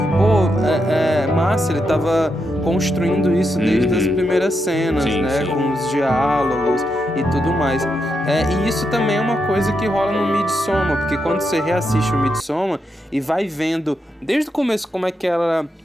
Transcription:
Already playing: G2 D3
0.00 F#3 D4
0.07 E4 B4
0.12 G1 G2 E3
0.56 A2 F#3 F#4
0.69 B2 G3 F#4 G4 B4 D5
1.10 G2 G4
1.14 B2 G3
1.19 E4
1.23 B4
1.28 G1 E3 B3 G4 B4 E5
1.69 A2 B2 G3 G4
1.74 G3
1.78 C#4
1.83 A#4
1.87 A1 G2 E3 E4 G4 A#4 C#5
2.29 D3
2.34 F#3
2.38 D4
2.42 A4
2.47 D2 F#2 D3 D4
3.08 D4 F#4 A4 D5
3.54 E4
3.69 A1 F#4
4.15 F#4
4.30 F#4 A4 D5
4.73 D3 G4
4.77 A3
4.82 D4
4.86 D2 A4
4.91 D2 A4 D5 F#5
5.35 G5
5.49 D4 F#4 A4 D5 A5
5.94 A5
6.08 A1 A2 F#4 C#6
6.52 B5
6.66 D4 F#4 A4 D5 A5
6.95 B5
7.06 E3
7.11 C#4
7.16 G4
7.20 E1 A4 C#5
7.24 E2 C#4 G4 A5
7.67 G5
7.81 C#4 E4 G4 A4 C#5
8.10 C#4 F#5
8.23 D3
8.27 D4
8.32 F#4
8.36 A4
8.40 D2 D4 F#4 D5
8.70 E4
8.98 D4 F#4 A4 D5
9.39 G2
9.43 D4
9.48 G4
9.52 B4
9.57 G1 G2 E4 G4 B5
10.00 C#6
10.14 D4 G4 B4 D5 D6
10.58 D6
10.71 D2 D4 F#6
11.15 E6
11.29 D4 G4 B4 D5 D6
11.59 E6
11.70 A2
11.74 D4
11.79 F#4
11.83 F#4 C5 D6
11.87 A1 A2 F#4
12.30 C6

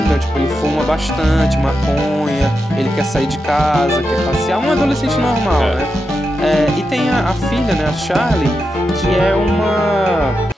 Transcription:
Already playing: E4 G4
0.06 D2 A#3 A#4 D5, high conga, low timbale, low agogo, short guiro, claves
0.20 F4 A4, high conga, short guiro
0.35 F3 D4 F4 G4 F5, high conga, low agogo, long guiro
0.50 A3 D4 F4 A4 C5, high conga
0.64 high conga, low agogo, short guiro, claves
0.79 G1 B3 B4 D5, high conga, short guiro
0.94 high conga, low agogo, long guiro
1.09 B1 B3 B4 D5, high conga, low agogo, claves
1.23 C2, high conga, low timbale, short guiro
1.38 E3 E4 E5, high conga, low agogo, short guiro
1.53 low agogo, long guiro, claves
1.67 G3 G4 B4, high conga, low agogo
1.83 E3 E4 E5, high conga, short guiro
1.97 G2 G3 G4 B4, high conga, low conga, low agogo, short guiro, claves
2.12 high conga, low agogo, long guiro
2.26 E3 E4 E5, high conga
2.41 A2 G3 G4 B4, high conga, low timbale, low agogo, short guiro, claves
2.56 high conga, short guiro
2.70 E3 E4 E5, high conga, low agogo, long guiro
2.85 G3 G4 A4, high conga
3.00 high conga, low agogo, short guiro, claves
3.15 E2 G3 G4 A4, low conga, short guiro
3.29 low conga, low agogo, long guiro
3.44 G3 G4 A4, low agogo, claves
3.59 D2, low conga, short guiro
3.74 F3 F4 F5, low conga, low agogo, short guiro
3.89 A4 D5, high conga, low agogo, long guiro, claves
4.03 A3 A4 C5, high conga, low agogo
4.18 F3 F4 F5, high conga, short guiro
4.32 F2 A3 F4 A4 C5, high conga, low conga, low agogo, short guiro, claves
4.47 high conga, low agogo, long guiro
4.62 F3 D4 F4 F5, high conga
4.77 A1 A3 A4 C5, high conga, low timbale, low agogo, short guiro, claves
4.91 G4 A#4, high conga, short guiro
5.06 D#3 D#4 A4 C5 D#5, high conga, low agogo, long guiro
5.21 G3 F4 G4 A4, high conga
5.36 high conga, low agogo, short guiro, claves
5.50 D2 F#3 F#4 A4, high conga, short guiro
5.65 high conga, low agogo, long guiro
5.79 A1 F#3 F#4 A4, high conga, low agogo, claves
5.94 G1, high conga, low timbale, short guiro
6.08 D3 D4 D5, high conga, low agogo, short guiro
6.24 high conga, low agogo, long guiro, claves
6.38 F3 F4 G4, high conga, low agogo
6.53 D3 D4 D5, high conga, short guiro
6.67 A#1 F3 F4 G4, high conga, low conga, low agogo, short guiro, claves
6.83 high conga, low agogo, long guiro
6.97 D3 D4 D5, high conga
7.12 A1 F3 F4 G4, high conga, low agogo, short guiro, claves
7.27 high conga, short guiro
7.41 C#3 C#4 C#5, high conga, low agogo, long guiro
7.56 E3 E4 G4
7.71 high conga, low agogo, short guiro, claves
7.86 E2 E3 E4 G4, low conga, high timbale, short guiro
8.01 high timbale, low agogo, long guiro
8.15 E2 E3 E4 G4, low conga, high timbale, low agogo, claves
8.30 D2 E4 A4, low conga, short guiro
8.45 D3 D4 E4 G4 D5, low conga, low timbale, low agogo, short guiro
8.60 D4 F4, high conga, low agogo, claves
8.74 F3 F4 A4, high conga, low agogo
8.88 D3 D4 A4 D5, high conga
9.03 A#1 F3 F4 A#4, high conga, low conga, low agogo, claves
9.18 F4 A#4, high conga, low conga, low agogo
9.33 F3 F4 A4 A#4, high conga
9.47 E2 F4 A#4, high conga, low timbale, low agogo, claves
9.62 G3 G4 A#4, high conga
9.76 E3 E4 E5, high conga, low agogo
9.92 high conga
10.06 G3 G4 A#4, high conga, low agogo, claves
10.20 A1 G3 G4 A4, high conga
10.36 E4 A4, high conga, low agogo

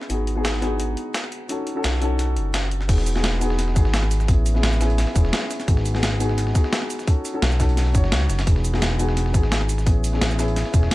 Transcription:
Already playing: B3 C#4 E4 G#4
0.01 snare
0.09 G#1 B3 D#4 F#4 G#4, closed hi-hat
0.27 closed hi-hat
0.35 B3 D#4 F#4 G#4
0.45 snare, closed hi-hat
0.54 snare
0.61 B3 D#4 F#4 G#4, snare, closed hi-hat
0.80 closed hi-hat
0.97 closed hi-hat
1.14 snare, closed hi-hat
1.24 snare
1.32 closed hi-hat
1.48 C#4 D#4 F#4 A4, closed hi-hat
1.67 closed hi-hat
1.75 C#4 D#4 F#4 A4
1.84 B1, snare, closed hi-hat
1.93 snare
2.01 C#4 D#4 F#4 A4, closed hi-hat
2.19 snare, closed hi-hat
2.37 F#1, closed hi-hat
2.54 snare, closed hi-hat
2.71 closed hi-hat
2.81 snare
2.88 E1 B3 D#4 F#4 G#4, kick, closed hi-hat, crash
2.98 snare
3.06 closed hi-hat, shaker
3.14 B3 D#4 F#4 G#4, snare
3.24 snare, closed hi-hat
3.40 B3 D#4 F#4 G#4, closed hi-hat, shaker
3.50 snare
3.59 snare, closed hi-hat
3.68 snare
3.74 G#1 B3 D#4 F#4 G#4, kick, closed hi-hat, shaker
3.85 snare
3.94 snare, closed hi-hat
4.03 snare
4.11 closed hi-hat, shaker
4.20 snare, shaker
4.27 A1 B3 C#4 E4 G#4, kick, closed hi-hat
4.46 closed hi-hat, shaker
4.54 B3 C#4 E4 G#4, snare
4.63 A1, snare, closed hi-hat
4.73 shaker
4.80 B3 C#4 E4 G#4, snare, closed hi-hat, shaker
4.90 closed hi-hat
4.98 snare, closed hi-hat, open hi-hat
5.07 snare
5.14 E1 B3 C#4 E4 G#4, kick, closed hi-hat, shaker
5.25 snare
5.33 snare, closed hi-hat
5.42 snare
5.51 snare, closed hi-hat, shaker
5.60 snare, closed hi-hat, shaker
5.67 G#1 B3 D#4 F#4 G#4, kick, closed hi-hat
5.77 snare
5.85 closed hi-hat, shaker
5.94 B3 D#4 F#4 G#4, snare
6.03 snare, closed hi-hat
6.19 B3 D#4 F#4 G#4, closed hi-hat, shaker
6.29 snare
6.38 snare, closed hi-hat
6.47 snare
6.53 B3 D#4 F#4 G#4, kick, closed hi-hat, shaker
6.64 snare
6.73 snare, closed hi-hat
6.82 snare
6.90 closed hi-hat, shaker
6.99 snare, shaker
7.07 C#4 D#4 F#4 A4, kick, closed hi-hat
7.25 closed hi-hat, shaker
7.33 C#4 D#4 F#4 A4
7.42 B1, snare, closed hi-hat
7.52 shaker
7.59 C#4 D#4 F#4 A4, kick, snare, closed hi-hat, shaker
7.69 closed hi-hat
7.77 snare, closed hi-hat, open hi-hat
7.86 snare
7.93 F#1 C#4 D#4 F#4 C#5, kick, closed hi-hat, shaker
8.04 snare
8.12 C#2, snare, closed hi-hat
8.30 F#1, snare, closed hi-hat, shaker
8.39 snare, closed hi-hat, shaker
8.46 E1 B3 D#4 F#4 G#4, kick, closed hi-hat
8.56 snare
8.64 closed hi-hat, shaker
8.73 B3 D#4 F#4 G#4, snare
8.82 snare, closed hi-hat
8.98 B3 D#4 F#4 G#4, closed hi-hat, shaker
9.09 snare
9.17 snare, closed hi-hat
9.26 snare
9.32 G#1 B3 D#4 F#4 G#4, kick, closed hi-hat, shaker
9.43 snare
9.52 snare, closed hi-hat
9.61 snare
9.69 closed hi-hat, shaker
9.78 snare, shaker
9.86 A1 B3 C#4 E4 G#4, kick, closed hi-hat
10.04 closed hi-hat, shaker
10.12 B3 C#4 E4 G#4, snare
10.21 A1, snare, closed hi-hat
10.31 shaker
10.38 B3 C#4 E4 G#4, snare, closed hi-hat, shaker
10.48 closed hi-hat
10.56 snare, closed hi-hat, open hi-hat
10.66 snare
10.72 E1 B3 C#4 E4 G#4, kick, closed hi-hat, shaker
10.83 snare
10.91 snare, closed hi-hat

